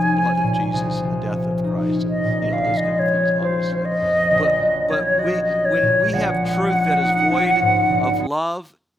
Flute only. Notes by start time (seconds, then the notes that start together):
Already playing: G#5
2.09 D#5
2.53 F5
2.77 D#5
2.99 C#5
3.42 C5
3.85 D#5
4.91 C#5
5.19 D#5
5.43 D#5
5.65 C#5
6.14 F#5